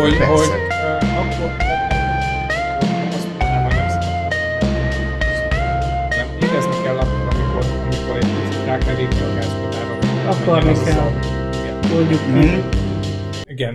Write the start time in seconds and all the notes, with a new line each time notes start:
Already playing: A#4
0.09 F2 F#3 C#4 E4 A#4 C5, kick, closed hi-hat
0.41 F3 C4 D#4 A4, closed hi-hat
0.60 A#4
0.71 F5, closed hi-hat
1.01 C2, snare, closed hi-hat
1.31 closed hi-hat
1.60 G5, kick, closed hi-hat
1.91 C2 G5, kick, closed hi-hat
2.21 closed hi-hat
2.50 F5, closed hi-hat
2.81 F3, snare, closed hi-hat
3.12 closed hi-hat
3.41 C2 F#5, kick, closed hi-hat
3.71 F2 F3 A3 C4 D#4 F5, kick, closed hi-hat
4.02 closed hi-hat
4.31 D#5, closed hi-hat
4.61 C2, snare, closed hi-hat
4.92 closed hi-hat
5.21 D#5, kick, closed hi-hat
5.51 C2 F5, kick, closed hi-hat
5.82 closed hi-hat
6.11 D#5, closed hi-hat
6.41 F3 C5, snare, closed hi-hat
6.72 closed hi-hat
7.02 C2, kick, closed hi-hat
7.31 C2 G#3 C#4 F4 A#4, kick, closed hi-hat
7.61 G3 C4 E4 A#4, closed hi-hat
7.92 closed hi-hat
8.21 G2, snare, closed hi-hat
8.52 closed hi-hat
8.82 kick, closed hi-hat
9.12 G2, kick, closed hi-hat
9.42 closed hi-hat
9.72 closed hi-hat
10.02 C3, snare, closed hi-hat
10.32 closed hi-hat
10.62 G2, kick, closed hi-hat
10.90 C2 G3 C4 E4 A#4, kick, closed hi-hat
11.23 closed hi-hat
11.53 closed hi-hat
11.82 G2, snare, closed hi-hat
12.13 closed hi-hat
12.43 kick, closed hi-hat
12.73 G2, kick, closed hi-hat
13.03 closed hi-hat
13.33 closed hi-hat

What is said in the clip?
hogy, persze. hogy uh, akkor nem, nem tudom, nem azt mondanám, hogy nem szabad feladni, mert nem ez a jó szó rá, hanem érezni kell akkor, amikor, amikor egy picit rá kell lépni a gázpadára, hogy tovább Akarni menjen az, kell. az autó. Igen. Mondjuk igen, tehát, hogy, igen,